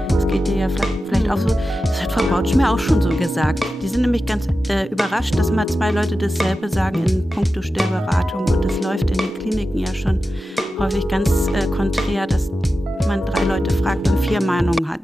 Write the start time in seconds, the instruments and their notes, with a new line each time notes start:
Already playing: tine electric piano F#3 C#4 D#4 F4 G#4 C#5 D#5 F#5
0.08 analog synth bass F#1, tine electric piano F#3 C#4 E4, kick, closed hi-hat
0.13 tine electric piano G#4 A#4
0.32 cross-stick
0.46 closed hi-hat
0.78 closed hi-hat
0.83 cross-stick
1.14 analog synth bass F#1, kick, closed hi-hat
1.36 analog synth bass F#2, tine electric piano C#5
1.48 analog synth bass F#1, tine electric piano E5, kick, closed hi-hat
1.70 tine electric piano F#5
1.84 tine electric piano D#5, kick, closed hi-hat
2.05 analog synth bass G#1, tine electric piano C#5
2.18 analog synth bass F#1, tine electric piano F#3 C#4 E4 G#4 A#4, cross-stick, closed hi-hat
2.41 analog synth bass C#2
2.53 analog synth bass A#1, kick, closed hi-hat
2.86 tine electric piano B2 B3 C#4, kick, closed hi-hat
2.90 analog synth bass B1, tine electric piano D#4 A#4
3.11 cross-stick
3.24 closed hi-hat
3.43 analog synth bass C#2, kick
3.57 closed hi-hat
3.62 cross-stick
3.81 analog synth bass B1
3.93 analog synth bass B1, closed hi-hat
4.28 closed hi-hat
4.49 kick
4.65 closed hi-hat
4.98 cross-stick, closed hi-hat
5.20 analog synth bass C#2
5.30 analog synth bass E2, tine electric piano E3 B3 D#4, kick, closed hi-hat
5.36 tine electric piano F#4 G#4
5.68 analog synth bass E2, closed hi-hat
5.90 cross-stick
6.03 closed hi-hat
6.36 closed hi-hat
6.40 cross-stick
6.73 analog synth bass F#2, kick, closed hi-hat
6.94 analog synth bass E3, cross-stick
7.06 analog synth bass E2, kick, closed hi-hat
7.32 cross-stick
7.43 kick, closed hi-hat
7.64 analog synth bass D#2
7.78 analog synth bass G#2, tine electric piano F#5, cross-stick, closed hi-hat
7.98 tine electric piano D#5
8.12 analog synth bass F2, tine electric piano B5, kick, closed hi-hat
8.33 tine electric piano B4
8.44 tine electric piano F#3 C#4 D#4, kick, closed hi-hat
8.48 analog synth bass F#1, tine electric piano F4 G#4 A#4
8.69 cross-stick
8.82 closed hi-hat
9.02 analog synth bass G#1, kick
9.14 closed hi-hat
9.19 cross-stick
9.39 analog synth bass F#1
9.52 analog synth bass F#1, closed hi-hat
9.86 closed hi-hat
10.08 kick
10.23 closed hi-hat
10.57 tine electric piano F#4, cross-stick, closed hi-hat
10.78 analog synth bass G#1, tine electric piano G#4
10.91 analog synth bass F1, tine electric piano A#4, closed hi-hat
11.12 tine electric piano C#5
11.24 analog synth bass F#1, tine electric piano F#3 C#4 E4, kick, closed hi-hat
11.30 tine electric piano G#4 A#4
11.48 cross-stick
11.61 closed hi-hat
11.93 closed hi-hat
11.98 cross-stick
12.31 analog synth bass F#1, kick, closed hi-hat
12.53 analog synth bass F#2
12.64 analog synth bass F#1, kick, closed hi-hat
12.86 tine electric piano E5
13.00 tine electric piano C#5, kick, closed hi-hat
13.21 analog synth bass G#1, tine electric piano A#4
13.34 analog synth bass F#1, tine electric piano F#3 C#4 E4 G#4 A#4, cross-stick, closed hi-hat
13.57 analog synth bass C#2
13.70 analog synth bass A#1, kick, closed hi-hat
14.02 analog synth bass B1, tine electric piano B2 B3 C#4, kick, closed hi-hat
14.08 tine electric piano D#4 A#4
14.28 cross-stick
14.41 closed hi-hat
14.60 analog synth bass C#2, kick
14.73 closed hi-hat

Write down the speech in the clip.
es geht dir ja vielleicht mhm. auch so, das hat Frau ja. Bautsch mir auch schon so gesagt. Die sind nämlich ganz äh, überrascht, dass mal zwei Leute dasselbe sagen in puncto Stillberatung und das läuft in den Kliniken ja schon häufig ganz äh, konträr, dass man drei Leute fragt und vier Meinungen hat.